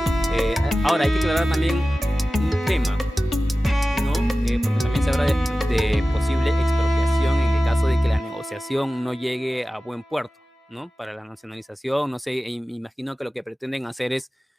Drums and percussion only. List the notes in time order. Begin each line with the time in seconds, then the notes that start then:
0.06 kick, shaker
0.24 closed hi-hat, shaker
0.39 cross-stick, shaker
0.56 closed hi-hat, udu, low woodblock, shaker
0.72 shaker
0.89 closed hi-hat, low woodblock, shaker
1.04 kick, shaker
1.21 closed hi-hat, udu
1.37 shaker
1.54 closed hi-hat, shaker
1.69 cross-stick, shaker
2.03 shaker
2.20 closed hi-hat, shaker
2.35 shaker
2.52 udu
2.67 kick, low woodblock, shaker
2.85 closed hi-hat, shaker
3.00 cross-stick, shaker
3.16 closed hi-hat, udu, shaker
3.33 shaker
3.50 closed hi-hat, shaker
3.65 kick, shaker
3.82 closed hi-hat
3.97 low woodblock, shaker
4.15 closed hi-hat, shaker
4.30 cross-stick, shaker
4.48 closed hi-hat
4.63 shaker
4.80 kick, closed hi-hat, shaker
4.95 kick, shaker
5.13 closed hi-hat, shaker
5.28 kick, shaker
5.46 closed hi-hat, shaker
5.61 cross-stick, shaker
5.78 kick, closed hi-hat, udu, low woodblock, shaker
5.93 kick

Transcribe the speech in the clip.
Eh, ahora, hay que aclarar también un tema, ¿no? Eh, porque también se habla de, de, posible expropiación en el caso de que la negociación no llegue a buen puerto. ¿no? Para la nacionalización, no sé, imagino que lo que pretenden hacer es